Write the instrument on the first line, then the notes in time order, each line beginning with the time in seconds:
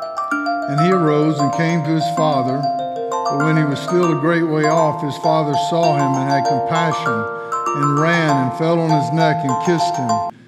music box
Already playing: C5 G5 E6
0.02 E5
0.17 G5 D6
0.31 D4 F6
0.46 F5
0.62 E5
0.78 F5 E6
0.92 D5 D6
1.07 C5
1.22 D5
1.39 F5 C6
1.53 D5 A#5
1.69 A#5
1.85 D5
2.01 F5
2.17 C4 C6
2.32 F5
2.48 E5
2.63 F5
2.79 C5
2.96 A#4
3.12 C5 A5 C6
3.25 F5 A#5 D6
3.40 C4 C6 F6
3.56 E5
3.72 D5
3.88 E5 A#5 D#6
4.03 F4 A#5 D6
4.64 A4 F5 C6
4.71 A#5
4.77 A5 C6
5.24 A4 F5 A5
5.53 F5 A5
5.83 F4 F5 A#5
5.99 A5 C6
6.14 G5 A#5
6.30 F5 A5
6.45 A#4 D5 F5 A#5
6.75 A5 C6
6.91 A#5 D6
7.06 A#4 D5 D6 F6
7.52 C6 E6
7.66 F4 A#5 D6
7.83 C6 E6
7.97 A#5 D6
8.13 G5 A#5
8.28 A4 F5 A5 C6
8.89 A4 F5 A5
9.20 F5 A5
9.49 A4 A5 C6
9.65 G5 A#5
9.78 F5 A5
9.94 G5 A#5
10.09 A4 F5 A5 C6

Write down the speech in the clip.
And he arose and came to his father. But when he was still a great way off, his father saw him and had compassion, and ran and fell on his neck and kissed him.